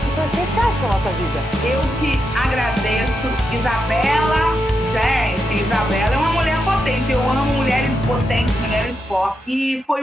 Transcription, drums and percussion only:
0.02 kick medium
0.32 snare loud
0.32 crash medium
0.62 kick medium
0.91 kick loud
0.91 crash medium
1.52 snare loud
1.52 crash medium
1.83 kick medium
2.13 kick loud
2.13 crash medium
2.45 kick medium
2.76 snare loud
2.76 crash medium
3.07 kick medium
3.39 kick loud
3.39 crash medium
4.03 snare loud
4.03 crash medium
4.36 kick medium
4.69 kick loud
4.69 crash medium
5.03 kick medium
5.37 snare medium
5.55 snare medium
5.73 snare loud
5.90 snare loud
6.07 kick loud
6.07 crash medium
6.43 kick medium
6.43 crash soft
6.61 crash soft
6.78 kick medium
6.78 crash soft
6.96 crash soft
7.14 kick medium
7.14 crash medium
7.32 crash medium
7.49 kick medium
7.49 crash medium
7.69 snare loud
7.85 high tom loud
8.03 mid tom loud
8.20 mid tom loud
8.38 floor tom loud
8.48 kick loud
8.48 snare loud
8.48 crash loud

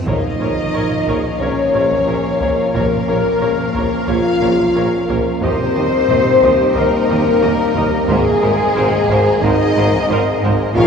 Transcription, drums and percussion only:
0.06 taiko medium
0.23 taiko low-mid soft
0.74 taiko low-mid medium
0.90 taiko low-mid soft
1.07 taiko medium
1.40 taiko medium
1.90 taiko medium
2.40 taiko medium
2.74 taiko medium
2.91 taiko low-mid medium
3.40 taiko low-mid medium
3.58 taiko low-mid soft
3.74 taiko medium
4.08 taiko medium
4.58 taiko medium
5.08 taiko medium
5.41 taiko loud
5.58 taiko low-mid medium
6.08 taiko low-mid medium
6.25 taiko low-mid medium
6.42 taiko medium
6.75 taiko medium
7.25 taiko medium
7.75 taiko medium
8.07 taiko loud
8.24 taiko low-mid medium
8.75 taiko low-mid medium
8.91 taiko low-mid medium
9.08 taiko medium
9.42 taiko medium
9.92 taiko medium
10.42 taiko medium
10.76 taiko medium

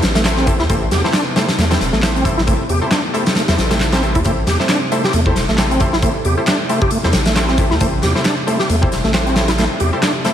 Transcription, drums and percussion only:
0.02 snare loud
0.02 closed hi-hat medium
0.15 snare loud
0.15 closed hi-hat medium
0.24 snare loud
0.24 clap loud
0.24 closed hi-hat medium
0.37 snare medium
0.47 kick loud
0.47 closed hi-hat medium
0.59 snare soft
0.70 kick loud
0.70 closed hi-hat medium
0.91 snare medium
0.91 closed hi-hat medium
1.05 snare soft
1.13 snare loud
1.13 clap loud
1.13 closed hi-hat medium
1.36 snare loud
1.36 closed hi-hat medium
1.49 snare loud
1.49 closed hi-hat medium
1.59 snare loud
1.59 closed hi-hat medium
1.71 snare loud
1.71 closed hi-hat medium
1.80 snare medium
1.80 closed hi-hat medium
1.93 snare soft
2.02 snare loud
2.02 clap loud
2.02 closed hi-hat medium
2.16 closed hi-hat soft
2.25 kick loud
2.25 closed hi-hat medium
2.38 snare soft
2.47 kick loud
2.47 closed hi-hat medium
2.69 closed hi-hat medium
2.91 snare loud
2.91 clap loud
2.91 closed hi-hat medium
3.14 closed hi-hat medium
3.26 snare loud
3.26 closed hi-hat medium
3.35 snare loud
3.35 closed hi-hat medium
3.48 snare loud
3.48 closed hi-hat medium
3.58 snare medium
3.58 closed hi-hat medium
3.71 snare loud
3.71 closed hi-hat medium
3.80 snare loud
3.80 clap loud
3.80 closed hi-hat medium
3.92 snare loud
3.92 closed hi-hat medium
4.03 closed hi-hat soft
4.15 kick medium
4.15 closed hi-hat medium
4.24 kick loud
4.24 closed hi-hat medium
4.47 snare medium
4.47 closed hi-hat medium
4.60 snare soft
4.69 snare loud
4.69 clap loud
4.69 closed hi-hat medium
4.92 closed hi-hat medium
5.04 snare medium
5.13 closed hi-hat medium
5.26 kick medium
5.36 snare medium
5.36 closed hi-hat medium
5.48 snare soft
5.58 snare loud
5.58 clap loud
5.58 closed hi-hat medium
5.71 closed hi-hat soft
5.80 kick medium
5.80 closed hi-hat medium
5.93 snare medium
6.02 kick loud
6.02 closed hi-hat medium
6.25 closed hi-hat medium
6.47 snare loud
6.47 clap loud
6.47 closed hi-hat medium
6.69 closed hi-hat medium
6.82 kick loud
6.91 closed hi-hat medium
7.03 snare soft
7.13 snare loud
7.13 closed hi-hat medium
7.25 snare medium
7.25 closed hi-hat medium
7.36 snare loud
7.36 clap loud
7.36 closed hi-hat medium
7.48 snare medium
7.58 kick medium
7.58 closed hi-hat medium
7.71 snare soft
7.81 kick loud
7.81 closed hi-hat medium
8.02 snare medium
8.02 closed hi-hat medium
8.16 snare soft
8.24 snare loud
8.24 clap loud
8.24 closed hi-hat medium
8.48 closed hi-hat medium
8.59 snare soft
8.70 closed hi-hat medium
8.83 kick loud
8.92 snare soft
8.92 closed hi-hat medium
9.04 snare soft
9.14 snare loud
9.14 clap loud
9.14 closed hi-hat medium
9.27 closed hi-hat soft
9.36 snare loud
9.36 closed hi-hat medium
9.48 snare loud
9.48 closed hi-hat medium
9.58 snare loud
9.58 closed hi-hat medium
9.80 closed hi-hat medium
10.02 snare loud
10.02 clap loud
10.02 closed hi-hat medium
10.25 snare soft
10.25 closed hi-hat medium

